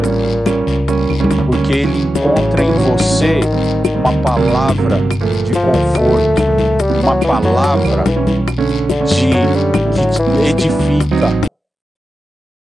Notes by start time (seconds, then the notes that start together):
Already playing: A1 A#2
0.04 G3 A#3 C#4, high bongo, long guiro, maracas
0.25 high bongo, high conga
0.46 G3 A#3 C#4, high bongo, high conga, short guiro, claves, maracas
0.67 C#2, short guiro, maracas
0.88 G3 A#3 C#4, high bongo, high conga, long guiro, maracas
1.10 C#2, high bongo, high conga, claves
1.20 G3 A#3 C#4
1.24 high conga
1.30 D2, high bongo, low bongo, short guiro, maracas
1.38 low conga
1.52 G3 A#3 C#4, high bongo, low conga, short guiro, maracas
1.73 high bongo, high conga, long guiro, claves, maracas
1.84 E3 F#3 C#4
1.94 high bongo, high conga, maracas
2.15 C#3, high bongo, high conga, short guiro, maracas
2.26 E3 F#3 C#4
2.36 A1, high conga, short guiro, maracas
2.57 E3, high bongo, high conga, low conga, long guiro, claves, maracas
2.68 E3 F#3 C#4
2.79 F#3, high bongo, high conga, low conga, maracas
3.00 A1, high bongo, low bongo, high conga, short guiro, claves, maracas
3.10 E3 F#3 C#4
3.21 E3, high bongo, high conga, short guiro, maracas
3.42 D#3, high bongo, high conga, long guiro, maracas
3.52 D#3 G3 C4
3.63 high conga, maracas
3.84 D#3, high bongo, high conga, short guiro, claves, maracas
3.94 D#3 G3 C4
4.05 D2, high bongo, high conga, short guiro, maracas
4.27 high bongo, high conga, long guiro, maracas
4.37 C3 F#3 A#3
4.47 G#1, high bongo, high conga, claves, maracas
4.68 G1, high bongo, low bongo, high conga, short guiro, maracas
4.78 C3 F#3 A#3
4.90 high bongo, high conga, short guiro, maracas
5.11 high bongo, high conga, long guiro, claves, maracas
5.21 A#2 F3 A3
5.32 high bongo, high conga, maracas
5.53 F3, high bongo, high conga, short guiro, maracas
5.63 A#2 F3 A3
5.74 D2, high conga, short guiro, maracas
5.95 A3, high bongo, high conga, low conga, long guiro, claves, maracas
6.06 A#2 F3 A3
6.16 high bongo, high conga, low conga, maracas
6.37 C#2 A3, high bongo, low bongo, high conga, short guiro, claves, maracas
6.47 A#2 F3 A3
6.58 high bongo, high conga, short guiro, maracas
6.79 G3, high bongo, high conga, long guiro, maracas
6.90 E3 G3 B3
7.01 F#3, high conga, maracas
7.21 E3, high bongo, high conga, short guiro, claves, maracas
7.32 E3 G3 B3
7.43 F#2 F#3, high bongo, high conga, short guiro, maracas
7.63 high bongo, high conga, long guiro, maracas
7.74 E3 G3 A#3
7.84 C#2 G3, high bongo, high conga, claves, maracas
8.06 B1 E3, high bongo, low bongo, high conga, short guiro, maracas
8.16 E3 G3 C#4
8.27 high bongo, high conga, short guiro, maracas
8.48 high bongo, high conga, long guiro, claves, maracas
8.58 D3 A3 C#4
8.69 high bongo, high conga, maracas
8.90 D3, high bongo, high conga, short guiro, maracas
9.00 D3 A3 C#4
9.11 F#2, high conga, short guiro, maracas
9.32 F#3, high bongo, high conga, low conga, long guiro, claves, maracas
9.43 D3 A3 C#4
9.53 G3, high bongo, high conga, maracas
9.74 A1, high bongo, low bongo, high conga, short guiro, claves, maracas
9.85 D3 A3 E4
9.95 F#3, high bongo, high conga, short guiro, maracas
10.16 E3, high bongo, long guiro, maracas
10.27 G3 B3 C4
10.37 high conga, maracas
10.58 E3, high bongo, high conga, short guiro, claves, maracas
10.69 G3 B3 D4
10.79 D2, high bongo, high conga, short guiro, maracas
11.00 high bongo, high conga, long guiro, maracas
11.11 F#3 C4 D#4
11.21 A1, high bongo, high conga, claves, maracas
11.43 G1, high bongo, low bongo, high conga, short guiro, maracas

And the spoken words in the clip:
Porque ele encontra em você uma palavra de conforto, uma palavra de que edifica.